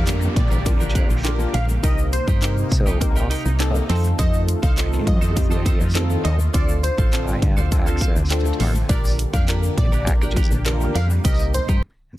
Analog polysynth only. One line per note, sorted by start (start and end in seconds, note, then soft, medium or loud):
0.07 0.40 D4 medium
0.07 0.40 F4 medium
0.07 0.40 G4 medium
0.07 0.40 A#4 medium
0.65 0.99 D4 medium
0.65 0.99 F4 medium
0.65 0.99 G4 medium
0.65 0.99 A#4 loud
1.24 1.58 D4 loud
1.24 1.58 F4 loud
1.24 1.58 G4 loud
1.24 1.58 A#4 loud
1.83 2.16 C4 medium
1.83 2.16 D#4 medium
1.83 2.16 G4 medium
1.83 2.17 A#4 medium
2.42 2.75 C4 medium
2.42 2.75 D#4 medium
2.42 2.75 G4 medium
2.42 2.75 A#4 medium
3.01 3.34 C4 loud
3.01 3.34 D#4 medium
3.01 3.34 G4 medium
3.01 3.34 A#4 loud
3.59 3.88 C4 loud
3.59 3.88 D#4 medium
3.59 3.89 G4 medium
3.59 3.88 A4 loud
3.89 4.60 C4 loud
3.89 4.60 D#4 medium
3.89 4.60 F4 medium
3.89 4.60 A4 loud
4.77 5.11 C4 medium
4.77 5.11 D#4 medium
4.77 5.11 F4 medium
4.77 5.11 A4 medium
5.36 5.69 C4 medium
5.36 5.69 D#4 medium
5.36 5.69 F4 medium
5.36 5.70 G4 loud
5.95 6.28 C4 loud
5.95 6.28 D#4 loud
5.95 6.28 F4 loud
5.95 6.28 A4 loud
6.54 6.87 C4 medium
6.54 6.87 D4 medium
6.54 6.87 F4 medium
6.54 6.87 A4 loud
7.13 7.46 C4 medium
7.13 7.46 D4 medium
7.13 7.46 F4 medium
7.13 7.46 A4 medium
7.71 8.05 C4 loud
7.71 8.05 D4 medium
7.71 8.05 F4 medium
7.71 8.05 A4 loud
8.30 8.64 C4 loud
8.30 8.64 D4 medium
8.30 8.64 F4 medium
8.30 8.64 A4 loud
8.89 9.22 D4 medium
8.89 9.22 F4 medium
8.89 9.23 G4 medium
8.89 9.23 A#4 loud
9.48 9.81 D4 medium
9.48 9.81 F4 medium
9.48 9.81 G4 medium
9.48 9.81 A#4 medium
10.07 10.40 D4 medium
10.07 10.40 F4 medium
10.07 10.40 G4 medium
10.07 10.40 A#4 loud
10.65 10.99 D4 loud
10.65 10.99 F4 loud
10.65 10.99 G4 loud
10.65 10.99 A#4 loud
11.24 11.58 C4 medium
11.24 11.58 D#4 medium
11.24 11.58 G4 medium
11.24 11.58 A#4 loud